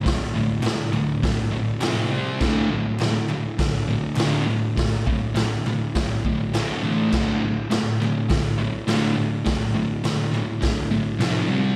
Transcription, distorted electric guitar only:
0.03 D2 A2
0.34 D2 A2
0.62 D2 A2
0.92 D2 A2
1.22 D2 A2
1.52 D2 A2
1.81 F2 C3 F3
2.11 C3 G3 C4
2.40 D2 A2 D3
2.70 D2 A2
3.00 D2 A2
3.29 D2 A2
3.58 D2 A2
3.88 D2 A2
4.17 D2 A2 D3
4.47 D2 A2
4.77 D2 A2
5.07 D2 A2
5.35 D2 A2
5.66 D2 A2
5.95 D2 A2
6.26 D2 A2
6.53 D2 A2 D3
6.83 A2 E3 A3
7.12 D2 A2 D3
7.41 D2 A2
7.70 D2 A2
8.01 D2 A2
8.29 D2 A2
8.58 D2 A2
8.88 D2 A2 D3
9.16 D2 A2
9.45 D2 A2
9.74 D2 A2
10.04 D2 A2
10.32 D2 A2
10.60 D2 A2
10.91 D2 A2
11.18 F2 C3 F3
11.49 C3 G3 C4

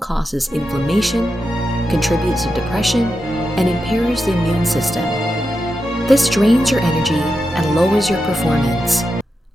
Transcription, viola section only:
0.50 A#3 C#4
0.97 F3 A#3
1.43 A#3 C#4
1.88 F#3 D#4
2.34 D#3 C4
2.77 F#3 D#4
3.21 D#3 D#4
3.65 F3 C4
4.09 D#3 D#4
4.53 F3 C4
4.96 D#3 D#4
5.38 F3 C4
5.81 A#3 C#4
6.25 F3 A#3
6.67 A#3 C#4
7.11 D#3 D#4
7.53 F3 C4
7.95 D#3 D#4
8.36 A#3 C#4
8.79 F3 A#3

